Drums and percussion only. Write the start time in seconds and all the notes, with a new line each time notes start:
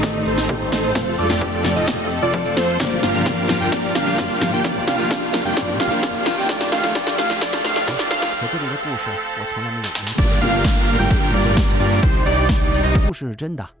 0.03 kick, snare, closed hi-hat
0.15 closed hi-hat
0.26 open hi-hat
0.38 snare, closed hi-hat
0.49 kick, closed hi-hat
0.61 closed hi-hat
0.72 snare, open hi-hat
0.84 closed hi-hat
0.95 kick, snare, closed hi-hat
1.07 closed hi-hat
1.18 open hi-hat
1.30 snare, closed hi-hat
1.41 kick, closed hi-hat
1.53 closed hi-hat
1.65 snare, open hi-hat
1.76 closed hi-hat
1.88 kick, snare, closed hi-hat
1.99 closed hi-hat
2.11 open hi-hat
2.22 closed hi-hat
2.34 kick, closed hi-hat
2.45 closed hi-hat
2.57 snare, open hi-hat
2.68 closed hi-hat
2.80 kick, snare, closed hi-hat
2.91 closed hi-hat
3.03 snare, open hi-hat
3.15 closed hi-hat
3.26 kick, snare, closed hi-hat
3.38 closed hi-hat
3.49 snare, open hi-hat
3.61 closed hi-hat
3.72 kick, snare, closed hi-hat
3.84 closed hi-hat
3.95 snare, open hi-hat
4.07 closed hi-hat
4.18 kick, snare, closed hi-hat
4.30 closed hi-hat
4.41 snare, open hi-hat
4.53 closed hi-hat
4.64 kick, snare, closed hi-hat
4.76 closed hi-hat
4.88 snare, open hi-hat
4.99 closed hi-hat
5.11 kick, snare, closed hi-hat
5.22 closed hi-hat
5.34 snare, open hi-hat
5.45 closed hi-hat
5.57 kick, snare, closed hi-hat
5.68 closed hi-hat
5.80 snare, open hi-hat
5.91 closed hi-hat
6.03 kick, snare, closed hi-hat
6.15 closed hi-hat
6.26 snare, open hi-hat
6.38 closed hi-hat
6.49 kick, snare, closed hi-hat
6.61 snare, closed hi-hat
6.72 snare, open hi-hat
6.84 snare, closed hi-hat
6.95 kick, snare, closed hi-hat
7.07 snare, closed hi-hat
7.18 snare, open hi-hat
7.30 snare, closed hi-hat
7.41 kick, snare, closed hi-hat
7.53 snare, closed hi-hat
7.65 snare, open hi-hat
7.76 snare, closed hi-hat
7.88 kick, snare, closed hi-hat
7.99 snare, closed hi-hat
8.11 snare, open hi-hat
8.22 snare, closed hi-hat
9.84 snare
9.95 snare
10.07 snare
10.18 kick, closed hi-hat, crash
10.30 closed hi-hat
10.41 open hi-hat
10.53 closed hi-hat
10.64 kick, snare, closed hi-hat
10.76 closed hi-hat
10.88 open hi-hat
10.99 closed hi-hat
11.11 kick, closed hi-hat
11.22 closed hi-hat
11.34 open hi-hat
11.45 closed hi-hat
11.57 kick, snare, closed hi-hat
11.68 closed hi-hat
11.80 open hi-hat
11.91 closed hi-hat
12.03 kick, closed hi-hat
12.14 closed hi-hat
12.26 open hi-hat
12.38 closed hi-hat
12.49 kick, snare, closed hi-hat
12.61 closed hi-hat
12.72 open hi-hat
12.84 closed hi-hat
12.95 kick, closed hi-hat